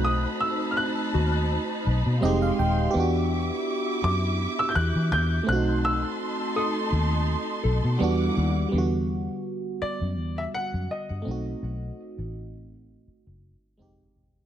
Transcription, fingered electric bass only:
X:1
M:4/4
L:1/16
Q:"Swing 16ths" 1/4=83
K:Em
V:1 name="Fingered electric bass" clef=bass
B,,,2 z4 ^D,,3 z B,,, B,, =F,,,2 _E,,,2 | E,,4 z2 F,,3 z E,, E, E,,2 B,,,2- | B,,,2 z4 ^D,,3 z B,,, B,, E,,2 D,,2 | E,,4 z3 F,, E,,2 z F,, z G,, B,,,2 |
B,,,2 z A,,,4- A,,, z F,,,2 z =F,,,2 E,,,2 |]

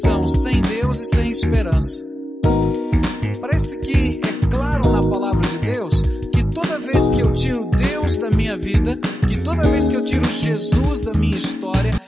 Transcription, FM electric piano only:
X:1
M:4/4
L:1/8
Q:"Swing 16ths" 1/4=100
K:G#m
V:1 name="FM electric piano"
[CDFA]8 | [A,B,DFA]8 | [B,DFA]6- [B,DFA] [B,DFG]- | [B,DFG]6- [B,DFG] z |
[A,CDG]8 |]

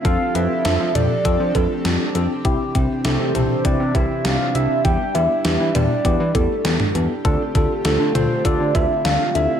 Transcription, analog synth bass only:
X:1
M:4/4
L:1/16
Q:1/4=100
K:C
V:1 name="Analog synth bass" clef=bass
F,, z F,, z F,, F, F,, z F,, F, F,, z F,, z F,, z | C,, z C,, z C,, C, C,, z C,, C, C,, z C,, z C,, z | E,, z E,, z E,, E, E,, z E,, E, E,, z E,, z E,, z | D,, z D,, z D,, D, D,, z D,, D, D,, z D,, z D,, z |]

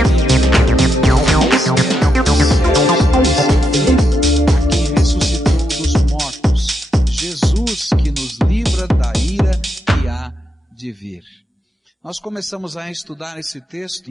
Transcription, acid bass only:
X:1
M:4/4
L:1/16
Q:"Swing 16ths" 1/4=122
K:Dphr
V:1 name="Acid bass" clef=bass
z2 C, z B,, B,, C, z C, E, E, C C C, C, z | D, C D, D, z F D, F, z C D, D, z2 D, C | z16 | z16 |
z16 | z16 | z16 |]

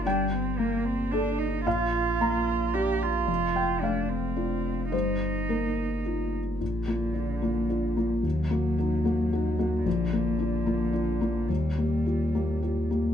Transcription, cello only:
X:1
M:3/4
L:1/8
Q:1/4=110
K:Bb
V:1 name="Cello"
D C B, C D E | F4 G F- | F2 D C3 | E4- E z |
D,6 | _G,6 | D,6 | G,4- G, z |]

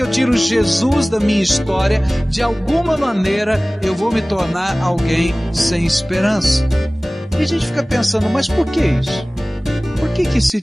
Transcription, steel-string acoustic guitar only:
X:1
M:4/4
L:1/8
Q:"Swing" 1/4=206
K:Dm
V:1 name="Steel-string acoustic guitar"
[E,G,^CEA] z [E,G,CEA] [CEA] [E,G,CEA] z [E,G,CEA] z | [D,F,CDA] z [D,F,CDA] [CDA] [D,F,CDA] z [D,F,CDA] z | [K:Gm] [D,F,B,DG] z [D,F,B,DG] [B,DG] [D,F,B,DG] z [D,F,B,DG] z | [D,G,B,EG] z [D,G,B,EG] [B,EG] [D,G,B,EG] z [D,G,B,EG] z |
[C,G,B,=EG] z [C,G,B,EG] [B,EG] [C,G,B,EG] z [C,G,B,EG] z | [D,G,CDG] z [D,G,CDG] [CDG] [D,G,CDG] z [D,G,CDG] z | [D,F,B,DG] z [D,F,B,DG] [B,DG] [D,F,B,DG] z [D,F,B,DG] z | [C,^F,A,D^F] z [C,F,A,DF] [A,DF] [C,F,A,DF] z [C,F,A,DF] z |
[D,F,B,DG] z [D,F,B,DG] [B,DG] [D,F,B,DG] z [D,F,B,DG] z |]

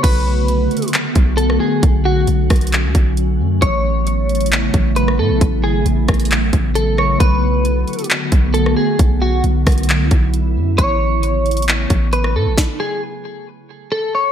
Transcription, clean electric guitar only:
X:1
M:4/4
L:1/8
Q:1/4=134
K:Bm
V:1 name="Clean electric guitar"
B4 z2 A ^G | z F z6 | c4 z2 B A | z ^G z4 A c |
B4 z2 A ^G | z F z6 | c4 z2 B A | z ^G z4 A c |]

